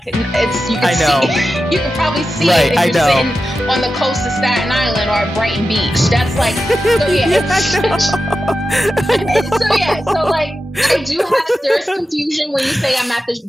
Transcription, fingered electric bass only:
0.14 B1
0.34 B2
0.55 B1
0.76 B2
0.95 B1
1.16 B2
1.35 B1
1.55 E2
1.76 A1
1.95 A2
2.15 A1
2.36 A2
2.56 A1
2.74 A2
2.96 A1
3.16 G1
3.36 G1
3.56 G2
3.76 G1
3.96 G2
4.16 G1
4.36 G2
4.57 G1
4.75 B1
4.96 E1
5.16 E2
5.36 E1
5.57 E2
5.76 E1
5.97 E2
6.16 E1
6.36 D2
6.57 G1

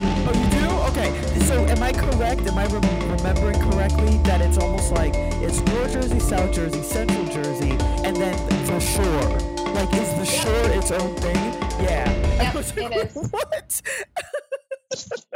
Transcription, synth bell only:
Already playing: C5 D5 E5
0.00 A5
0.17 C5
0.34 A4
0.52 D5
0.70 A5
1.05 D5
1.23 C5
1.59 D5
1.76 A5
1.94 E5
2.47 A5
2.83 D5
3.01 C5
3.36 D5
3.54 A5
3.71 E5
4.25 A5
4.60 D5
4.78 C5
5.14 D5
5.31 A5
5.49 E5
5.85 A4
6.20 D6
6.38 D5
6.91 D5
7.09 A5
7.27 E5
7.44 C5
7.80 A5
8.15 D5
8.69 D5
8.86 A5
9.04 E5
9.22 C5
9.57 A5
9.93 D5
10.46 D5
10.64 A5
10.82 E5
10.99 C5
11.35 A5
11.53 C5
11.71 A4
11.88 D5
12.06 D5
12.24 D5

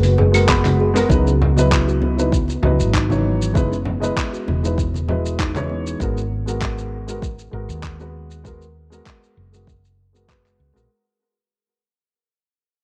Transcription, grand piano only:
0.32 G#3 B3 F#4 A#4
0.47 G#3 F#4 B5
0.94 G#3 B3 F#4 A#4
1.09 F#3 D#4 E4 B4
1.56 F#3 E4 B4 D#5
2.16 F#3 D#4 E4 B4
2.62 F#3 E4 B4 D#5
3.09 E3 F#3 D#4 C#5
3.54 G#3 D#4 E4 B4
4.00 G#3 E4 B4 D#5
4.63 G#3 D#4 E4 B4
5.08 G#3 E4 B4 D#5
5.54 E3 G#3 D#4 C#5
6.00 G#3 B3 F#4 A#4
6.46 G#3 B3 F#4 A#4
7.07 G#3 B3 F#4 A#4
7.51 G#3 B3 F#4 A#4
7.99 G#3 B3 F#4 B4
8.44 G#3 B3 F#4 A#4
8.90 G#3 B3 F#4 A#4
9.52 G#3 B3 F#4 A#4
10.13 G#3 B3 F#4 A#4
10.27 G#3 B3 F#4 B4
10.73 G#3 B3 F#4 A#4

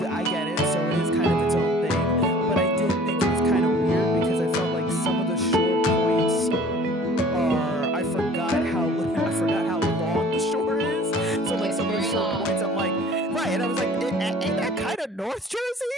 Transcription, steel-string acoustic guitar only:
Already playing: A3
0.09 A3 D4 F#4
0.58 D3 A3 D4 F#4
0.91 E3 G#3 B3 E4
1.11 E3 G#3 B3 E4
1.24 E2 B2 E3 G#3 B3 E4
1.57 E3 G#3 B3 E4
1.89 E2 B2 E3 G#3 B3 E4
2.22 E3 G#3 B3 E4
2.41 E3 G#3 B3 E4
2.74 E3 G#3 B3 E4
3.22 E2 B2 E3 G#3 B3 E4
3.54 E3 G#3 B3 E4
3.72 E3 G#3 B3 E4
3.87 A2 E3 A3 B3 E4
4.20 E3 A3 B3 E4
4.53 A2 E3 A3 B3 E4
4.86 E3 A3 B3 E4
5.04 A3 B3 E4
5.38 A3 B3 E4
5.86 A2 E3 A3 B3 E4
6.18 E3 A3 B3 E4
6.37 A3 B3 E4
6.51 E2 B2 E3 G#3 B3 E4
6.70 E3 G#3 B3 E4
6.84 E3 G#3 B3 E4
7.02 E3 G#3 B3 E4
7.17 E2 B2 E3 G#3 B3 E4
7.51 E3 G#3 B3 E4
7.69 E3 G#3 B3 E4
8.02 E3 G#3 B3 E4
8.17 E3 G#3 B3 E4
8.50 E2 B2 E3 G#3 B3 E4
8.68 E3 G#3 B3 E4
8.83 E3 G#3 B3 E4
9.17 A2 E3 A3 C#4 E4
9.49 E3 A3 C#4 E4
9.67 A3 C#4 E4
9.82 A2 E3 A3 C#4 E4
10.14 E3 A3 C#4 E4
10.33 A3 C#4 E4
10.66 A3 C#4 E4
10.80 E3 A3 C#4 E4
11.14 A2 E3 A3 C#4 E4
11.31 A3 C#4 E4
11.45 F#3 A3 C#4 E4
11.78 F#3 A3 C#4 E4
11.97 A3 C#4 E4
12.11 F#3 A3 C#4 E4
12.30 A3 C#4 E4
12.45 F#3 A3 C#4 E4
12.77 F#3 A3 C#4 E4
12.96 A3 C#4 E4
13.29 A3 C#4 E4
13.44 F#3 A3 C#4 E4
13.77 F#3 A3 C#4 E4
13.96 A3 C#4 E4
14.10 F#3 A3 C#4 E4
14.44 D3 F#3 A3 D4 E4
14.62 A3 D4 E4
14.77 F#3 A3 D4 E4

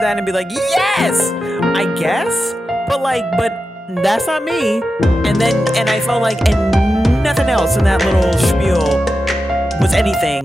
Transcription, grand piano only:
Already playing: F5
0.56 C#5
0.77 C5
1.09 A#4
1.20 C5
1.41 G#4
1.62 A#4
2.05 C5
2.26 A#4
2.69 F5
3.11 E5
3.33 F5
3.97 C#5
4.18 C5
4.50 A#4
4.60 C#5
4.82 A#4
5.03 C5
5.45 C#5
5.67 C5
6.09 F5
6.52 E5
6.73 G5
7.37 E5
7.58 C5
7.90 A#4
8.01 C5
8.22 A#4
8.43 C5
8.86 C#5
9.07 C5
9.50 F5
9.92 E5
10.13 F5

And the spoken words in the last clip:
that and be like, "Yes, I guess," but like, but that's not me. And then, and I felt like, and nothing else in that little spiel was anything.